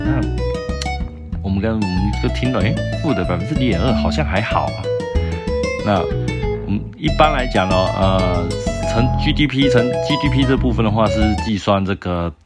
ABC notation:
X:1
M:4/4
L:1/8
Q:1/4=188
K:A
V:1 name="Steel-string acoustic guitar"
^D F B ^d d f z2 | z3 a g f e d | c d e =f e A c e | f3 e d c B _B |
G A B =c B G F A | G z3 e =f ^f g | a e c A G B e g- | g2 z2 B e g b |
a ^d z3 c f a |]
V:2 name="Upright bass" clef=bass
B,,,4 C,,2 ^D,,2 | E,,4 B,,,4 | A,,,4 B,,,2 C,,2 | D,,4 A,,,4 |
E,,2 D,,2 C,,2 B,,,2 | A,,,4 E,,,4 | A,,,2 A,,,2 G,,,2 F,,,2 | E,,,4 B,,,4 |
B,,,2 B,,,2 C,,2 ^D,,2 |]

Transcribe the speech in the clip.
那我们跟我们这个听到，诶，负的百分之零点二好像还好啊。那我们一般来讲呢，呃，成 GDP 成 GDP 这部分的话是计算这个。